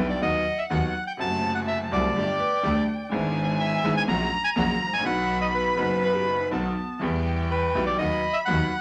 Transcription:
Already playing: upright piano B1 B2 D3 G3 B3 E4, double bass B1, string section G3 D4 E4, violin G5
0.10 bandoneon D5
0.21 upright piano D#2 D#3 F#3 B3 F#4, double bass D#2, string section B3 D#4 F#4, bandoneon D#5, violin F#5
0.58 bandoneon E5
0.70 upright piano D#2 D#3 F#3 B3 F#4, double bass D#2, string section B3 D#4 F#4, bandoneon F#5
1.07 bandoneon G5
1.17 double bass F#1, upright piano F#2 C3 F#3 A3, string section A3 C4 F#4, violin A5, bandoneon A5
1.21 upright piano F#4
1.55 bandoneon F#5
1.68 bandoneon E5
1.91 double bass C2, upright piano C2 C3 F#3 A3 F#4, string section A3 C4 F#4, bandoneon D5
2.15 double bass G1, upright piano G1 G2 D3 G3 A3 G4, string section A3 D4 G4, violin G5
2.39 clarinet B4
2.63 double bass D2, upright piano D2 D3 G3 A3 G4, string section A3 D4 G4, clarinet A4
2.76 clarinet D5
3.09 upright piano G#1 G#2 D3 G#3 B3, double bass G#1, string section G#3 D4 E4, violin G#5
3.14 upright piano E4
3.60 bandoneon E5
3.83 double bass G#1, upright piano G#1 G#2 D3 G#3 B3 E4, string section G#3 D4 E4
3.97 bandoneon G#5
4.07 upright piano A#1 A#2 C#3 F#3 A#3 F#4, double bass A#1, string section A#3 C#4 F#4, violin A#5, bandoneon A#5
4.44 bandoneon G#5
4.56 upright piano A#1 A#2 C#3 F#3 A#3 F#4, double bass A#1, string section A#3 C#4 F#4, bandoneon A#5
4.80 double bass A1
4.86 upright piano G#1
4.93 upright piano A1, bandoneon G#5
4.99 upright piano A#1 D#3
5.04 double bass B1, upright piano B1 B2 F#3 B3 F#4, string section B3 D#4 F#4, bandoneon F#5, violin B5
5.41 bandoneon D#5
5.54 bandoneon B4
5.75 upright piano F#1 F#2 D#3 F#3 B3, double bass F#1, string section B3 D#4 F#4
5.79 upright piano F#4
6.03 clarinet B4, violin B5
6.15 clarinet G4
6.27 clarinet F#4
6.40 clarinet D#4
6.51 upright piano B1 B2 D#3 F#3 B3 F#4, double bass B1, string section B3 D#4 F#4, violin A5
6.64 clarinet B3
7.01 upright piano E2 E3 G3 B3 G4, double bass E2, string section B3 E4 G4, violin G5
7.51 bandoneon B4
7.74 double bass B1, upright piano B1 B2 E3 G3 B3 G4, string section B3 E4 G4
7.86 bandoneon D5
7.98 double bass D#2, upright piano D#2 D#3 F#3 B3 F#4, string section B3 D#4 F#4, bandoneon D#5, violin B5
8.33 bandoneon E5
8.45 double bass D#2, upright piano D#2 D#3 F#3 B3 F#4, string section B3 D#4 F#4, bandoneon F#5

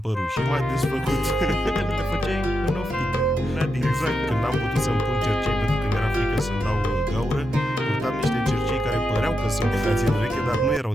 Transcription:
0.15 trumpet C5
0.36 upright bass C2, steel-string acoustic guitar C3 D#3 A#3 C4 G4, cuban tres D#4, trumpet A#4, high bongo, high conga
0.59 trumpet F4, high conga
0.83 steel-string acoustic guitar D#3 A#3 C4 G4, cuban tres G4, trumpet G4, high bongo, high conga
1.06 upright bass G#1, steel-string acoustic guitar D#3 A#3 C4 G4, trumpet G#4, cuban tres C5, high conga
1.29 muted steel-string acoustic guitar stroke, high bongo, high conga
1.52 steel-string acoustic guitar C4 F4, cuban tres D#5, high conga
1.75 upright bass G1, steel-string acoustic guitar G#3 C4 F4, high bongo, low bongo, high conga
1.98 cuban tres D5
2.21 steel-string acoustic guitar G3 B3 F4, trumpet G4, high bongo, high conga
2.44 cuban tres F4, high conga
2.67 steel-string acoustic guitar G3 B3 F4, trumpet B4, cuban tres D5, high bongo, high conga
2.90 upright bass F1, steel-string acoustic guitar B3 F4, trumpet C5, cuban tres F5, high bongo, high conga
3.13 cuban tres C5, muted steel-string acoustic guitar stroke, high bongo, high conga
3.37 steel-string acoustic guitar D#3 G#3 C4 F4, cuban tres G#4, high bongo, high conga
3.59 upright bass C2, steel-string acoustic guitar D#3 G#3 C4 F4, high bongo, low bongo, high conga
3.83 cuban tres A#4, trumpet C5, high bongo, high conga
4.05 steel-string acoustic guitar C3 D#3 A#3 C4 G4, cuban tres D#4, trumpet A#4, high bongo, high conga
4.30 trumpet F4, high conga
4.51 steel-string acoustic guitar D#3 A#3 C4 G4, cuban tres G4, trumpet G4, high bongo, high conga
4.75 upright bass G#1, steel-string acoustic guitar D#3 A#3 C4 G4, trumpet G#4, cuban tres C5, high conga
4.98 muted steel-string acoustic guitar stroke, high bongo, high conga
5.21 steel-string acoustic guitar C4 F4, cuban tres D#5, high conga
5.45 upright bass G1, steel-string acoustic guitar G#3 C4 F4, high bongo, low bongo, high conga
5.68 cuban tres D5, high conga
5.91 steel-string acoustic guitar G3 B3 F4, trumpet G4, high bongo, high conga
6.14 cuban tres F4, high conga
6.36 steel-string acoustic guitar G3 B3 F4, trumpet B4, cuban tres D5, high bongo, high conga
6.60 upright bass F1, steel-string acoustic guitar B3 F4, trumpet C5, cuban tres F5, high bongo, high conga
6.84 cuban tres C5, muted steel-string acoustic guitar stroke, high bongo, high conga
7.07 steel-string acoustic guitar D#3 G#3 C4 F4, cuban tres G#4, high bongo, high conga
7.30 upright bass C2, steel-string acoustic guitar D#3 G#3 C4 F4, high bongo, low bongo, high conga
7.53 nylon-string guitar D#4, cuban tres A#4, trumpet C5, high bongo, high conga
7.77 steel-string acoustic guitar C3 D#3 A#3 C4 G4, cuban tres D#4, nylon-string guitar D#4, trumpet A#4, high bongo, high conga
8.00 nylon-string guitar G#3, trumpet F4, high conga
8.23 steel-string acoustic guitar D#3 A#3 C4 G4, nylon-string guitar A#3, cuban tres G4, trumpet G4, high bongo, high conga
8.46 upright bass G#1, steel-string acoustic guitar D#3 A#3 C4 G4, nylon-string guitar C4, trumpet G#4, cuban tres C5, high conga
8.69 muted steel-string acoustic guitar stroke, high bongo, high conga
8.92 steel-string acoustic guitar C4 F4, cuban tres D#5, high conga
9.14 upright bass G1, steel-string acoustic guitar G#3 C4 F4, high bongo, low bongo, high conga
9.38 cuban tres D5
9.62 steel-string acoustic guitar G3 B3 F4, nylon-string guitar B3, trumpet G4, high bongo, high conga
9.83 cuban tres F4, high conga
10.06 steel-string acoustic guitar G3 B3 F4, nylon-string guitar D4, trumpet B4, cuban tres D5, high bongo, high conga
10.30 upright bass F1, steel-string acoustic guitar B3 F4, nylon-string guitar D#4, trumpet C5, cuban tres F5, high bongo, high conga
10.53 cuban tres C5, muted steel-string acoustic guitar stroke, high bongo, high conga

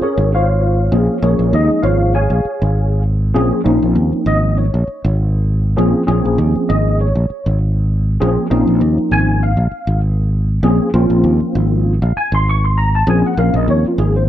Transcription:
0.01 tine electric piano C#4 G#4 A#4 C#5, muted fretless electric bass stroke
0.18 fretless electric bass G#1
0.35 tine electric piano F4 C5 C#5 F5
0.92 fretless electric bass A#1, tine electric piano F3 A#3 C4 C#4 G#4
1.22 fretless electric bass A#1, tine electric piano F3 G#3 A#3 C#4 G#4 A#4 C#5
1.39 fretless electric bass A#1
1.53 fretless electric bass D#2, tine electric piano D#4 D#5
1.70 muted fretless electric bass stroke
1.82 fretless electric bass G#1, tine electric piano F4 C5 C#5 F5
2.15 tine electric piano G#4 C#5 F5 G#5
2.30 fretless electric bass A#1
2.45 muted fretless electric bass stroke
2.62 fretless electric bass G#1
3.34 fretless electric bass A#1, tine electric piano F3 A#3 C4 C#4 G#4
3.64 fretless electric bass A#1, tine electric piano F3 A#3 C4 C#4 D#4
3.83 fretless electric bass A#1
3.96 fretless electric bass D#2
4.13 muted fretless electric bass stroke
4.26 fretless electric bass G#1, tine electric piano D#5
4.58 tine electric piano C#5
4.74 fretless electric bass A#1
4.88 muted fretless electric bass stroke
5.04 fretless electric bass G#1
5.76 fretless electric bass A#1, tine electric piano F3 A#3 C4 C#4 G#4
6.06 fretless electric bass A#1, tine electric piano F3 A#3 C4 C#4 G#4
6.25 fretless electric bass A#1
6.38 fretless electric bass D#2
6.55 muted fretless electric bass stroke
6.69 fretless electric bass G#1, tine electric piano D#5
7.01 tine electric piano C#5
7.15 fretless electric bass A#1
7.30 muted fretless electric bass stroke
7.46 fretless electric bass G#1
8.20 fretless electric bass A#1, tine electric piano F3 A#3 C4 C#4 G#4
8.50 fretless electric bass A#1, tine electric piano F3 A#3 C4 C#4 D#4
8.67 fretless electric bass A#1
8.81 fretless electric bass D#2
8.98 muted fretless electric bass stroke
9.11 fretless electric bass G#1, tine electric piano G#5
9.43 tine electric piano F5
9.57 fretless electric bass A#1
9.71 muted fretless electric bass stroke
9.87 fretless electric bass G#1
10.63 fretless electric bass A#1, tine electric piano F3 A#3 C4 C#4 G#4
10.94 fretless electric bass A#1, tine electric piano F3 A#3 C4 C#4 F4
11.10 fretless electric bass A#1
11.24 fretless electric bass D#2
11.40 muted fretless electric bass stroke
11.55 fretless electric bass G#1
12.02 fretless electric bass A#1, tine electric piano F5
12.17 tine electric piano G#5, muted fretless electric bass stroke
12.32 fretless electric bass G#1, tine electric piano C6
12.49 tine electric piano C#6
12.64 tine electric piano C6
12.78 tine electric piano A#5
12.95 tine electric piano A5
13.07 fretless electric bass A#1, tine electric piano F3 A#3 C4 C#4 G#4 G#5
13.26 tine electric piano F#5
13.37 fretless electric bass A#1, tine electric piano F3 A#3 C4 C#4 A#4 F5
13.54 fretless electric bass A#1, tine electric piano D#5
13.68 fretless electric bass D#2, tine electric piano C#5
13.85 tine electric piano F4, muted fretless electric bass stroke
13.98 fretless electric bass G#1, tine electric piano G#4
14.16 tine electric piano C5

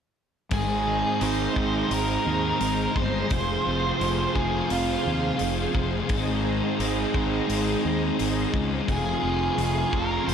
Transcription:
0.50 fingered electric bass G#1, distorted electric guitar G#2 D#3 G#3, overdriven electric guitar G#3 C4 D#4 G#4, string machine G#4 C5 D#5 A#5, lead electric guitar G#4, kick, open hi-hat
0.85 distorted electric guitar D#3 G#3
1.21 fingered electric bass G#1, distorted electric guitar G#2 D#3 G#3, lead electric guitar C5, open hi-hat
1.56 fingered electric bass G#1, distorted electric guitar D#3 G#3, kick
1.91 fingered electric bass G#1, distorted electric guitar G#2 D#3 G#3, lead electric guitar A#4, open hi-hat
2.26 fingered electric bass D#2, distorted electric guitar D#3 G#3
2.59 fingered electric bass G#1, distorted electric guitar G#2 D#3 G#3, open hi-hat
2.95 fingered electric bass G1, distorted electric guitar D#3 G#3, lead electric guitar C5, kick
3.29 fingered electric bass F1, distorted electric guitar F2 C3 F3, overdriven electric guitar F3 C4 F4 G#4, string machine F5 C6, kick, open hi-hat
3.64 fingered electric bass F1, distorted electric guitar C3 F3
3.99 fingered electric bass F1, distorted electric guitar F2 C3 F3, open hi-hat
4.34 fingered electric bass F1, distorted electric guitar C3 F3, lead electric guitar G#4, kick
4.69 fingered electric bass F1, distorted electric guitar F2 C3 F3, lead electric guitar F4, open hi-hat
5.04 fingered electric bass D#2, distorted electric guitar C3 F3
5.39 fingered electric bass F1, distorted electric guitar F2 C3 F3, open hi-hat
5.74 fingered electric bass F1, distorted electric guitar C3 F3, kick
6.08 fingered electric bass G#1, distorted electric guitar G#2 D#3 G#3, overdriven electric guitar G#3 C4 D#4 G#4, string machine C5 D#5 A#5, kick, open hi-hat
6.43 distorted electric guitar D#3 G#3
6.79 fingered electric bass G#1, distorted electric guitar G#2 D#3 G#3, open hi-hat
7.14 fingered electric bass G#1, distorted electric guitar D#3 G#3, kick
7.48 fingered electric bass G#1, distorted electric guitar G#2 D#3 G#3, open hi-hat
7.83 fingered electric bass D#2, distorted electric guitar D#3 G#3
8.17 fingered electric bass G#1, distorted electric guitar G#2 D#3 G#3, open hi-hat
8.53 fingered electric bass C#2, distorted electric guitar D#3 G#3, kick
8.86 fingered electric bass F1, distorted electric guitar F2 C3 F3, overdriven electric guitar F3 C4 F4 G#4, string machine F5 C6, kick, open hi-hat
8.92 lead electric guitar G#4
9.21 fingered electric bass F1, distorted electric guitar C3 F3
9.56 fingered electric bass F1, distorted electric guitar F2 C3 F3, open hi-hat
9.91 fingered electric bass F1, distorted electric guitar C3 F3, lead electric guitar A#4, kick
10.27 fingered electric bass F1, distorted electric guitar F2 C3 F3, lead electric guitar C5, open hi-hat

